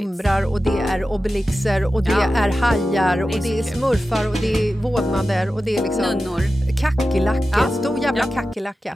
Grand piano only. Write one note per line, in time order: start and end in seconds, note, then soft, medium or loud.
0.66 0.84 C4 medium
0.66 0.84 E4 soft
0.66 0.84 G4 soft
0.66 0.84 A4 medium
2.08 2.70 C4 soft
2.08 2.70 E4 soft
2.08 2.70 G4 soft
2.08 2.71 A4 soft
2.70 3.66 C#4 soft
2.70 3.66 F4 soft
2.70 3.66 G4 soft
2.70 3.66 A#4 medium
4.97 5.14 C4 medium
4.97 5.14 D#4 soft
4.97 5.14 F4 soft
4.97 5.14 A#4 medium
5.76 6.15 C4 soft
5.76 6.15 D#4 soft
5.76 6.15 F4 soft
5.76 6.15 A#4 medium
6.98 7.37 C4 soft
6.98 7.37 D#4 soft
6.98 7.37 F4 soft
6.98 7.37 C5 soft
7.60 8.53 A#3 medium
7.60 8.53 D4 soft
7.60 8.53 F4 soft
7.60 8.53 A4 medium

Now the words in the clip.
humrar och det är obelixer och det Ja. är hajar och är det är, smurfar och det är vålnader och det är liksom Nunnor. kackerlackor. Ja. Stor jävla Ja. kackerlacka.